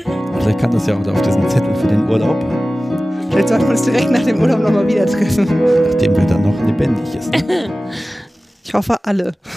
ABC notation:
X:1
M:4/4
L:1/16
Q:1/4=110
K:B
V:1 name="Steel-string acoustic guitar"
[B,,F,CD]2 [B,,F,CD]3 [F,CD]3 [B,,F,CD]2 [B,,F,CD]3 [B,,F,CD]3 | [B,,F,CD]2 [B,,F,CD]3 [F,CD]3 [B,,F,CD]2 [B,,F,CD]3 [B,,F,CD]3 | [E,G,B,D]2 [E,G,B,D]3 [G,B,D]3 [E,G,B,D]2 [E,G,B,D]3 [E,G,B,D]3 | [B,,F,A,D]2 [B,,F,A,D]3 [F,A,D]3 [B,,F,A,D]2 [B,,F,A,D]3 [B,,F,A,D]3 |]